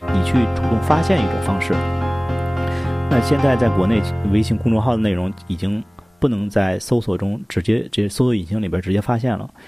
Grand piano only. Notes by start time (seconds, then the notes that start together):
Already playing: C4 F4 G#4 C5 D#5 F5
0.08 C4 F4 G#4 C5 F5
0.35 C4 F4 G#4 C5 G5
0.63 C4 F4 G#4 C5 G5
0.90 C4 F4 G#4 C5 G5
1.17 C4 F4 G#4 C5 G5
1.46 C4 F4 G#4 C5 F5
1.73 C4 F4 G#4 C5 F5
2.01 C4 F4 G#4 C5 G#5
2.28 C4 F4 G#4 C5 F5
2.57 C4 F4 G#4 C5 F5
2.84 C4 F4 G#4 C5 G#5
3.11 C4 F4 G#4 C5 F5
3.39 C4 F4 G#4 C5 G5
3.66 C4 F4 G#4 C5 F5
3.92 F2 F4 A4 C5 F5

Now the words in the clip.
你去主动发现一种方式。那现在在国内，微信公众号的内容已经不能在搜索中直接这搜索引擎里边直接发现了。